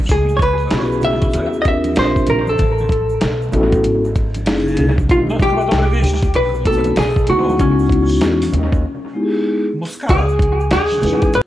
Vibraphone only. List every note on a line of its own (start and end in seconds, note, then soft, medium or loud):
0.70 1.60 B3 medium
0.70 1.60 C#4 medium
0.70 1.61 E4 medium
0.70 1.61 F#4 medium
0.70 0.80 G4 medium
0.79 1.64 G#4 medium
1.64 1.94 C4 medium
1.64 1.95 D4 medium
1.64 1.95 F4 medium
1.64 1.96 G4 medium
1.64 1.97 A#4 medium
1.95 2.35 C4 medium
1.95 2.35 D4 medium
1.95 2.36 F4 medium
1.95 2.36 G4 medium
1.95 2.36 A#4 medium
3.51 3.99 B3 medium
3.51 3.99 C#4 medium
3.51 4.00 E4 medium
3.51 4.00 F#4 medium
3.51 4.00 A4 loud
4.44 4.85 A#3 medium
4.44 4.85 C#4 medium
4.44 4.85 D#4 medium
4.44 4.86 E4 medium
4.44 4.86 G#4 medium
5.07 5.32 A3 medium
5.07 5.33 B3 soft
5.07 5.33 D4 medium
5.07 5.33 D#4 medium
5.07 5.34 G4 medium
6.64 6.89 A3 medium
6.64 6.89 B3 medium
6.64 6.90 C4 medium
6.64 6.90 D#4 medium
6.64 6.90 F#4 medium
7.26 7.88 G#3 medium
7.26 7.88 B3 medium
7.26 7.89 D#4 medium
7.26 7.89 E4 medium
7.26 7.90 F#4 medium
7.89 8.37 G#3 medium
7.89 8.37 B3 medium
7.89 8.37 D#4 medium
7.89 8.38 E4 medium
7.89 8.38 F#4 medium
9.14 9.62 G#3 medium
9.14 9.62 B3 medium
9.14 9.62 D#4 medium
9.14 9.63 E4 medium
9.14 9.24 G4 medium
9.23 9.66 G#4 medium
11.01 11.26 G#3 medium
11.01 11.27 C#4 medium
11.01 11.27 D#4 medium
11.01 11.27 E4 medium
11.01 11.28 B4 medium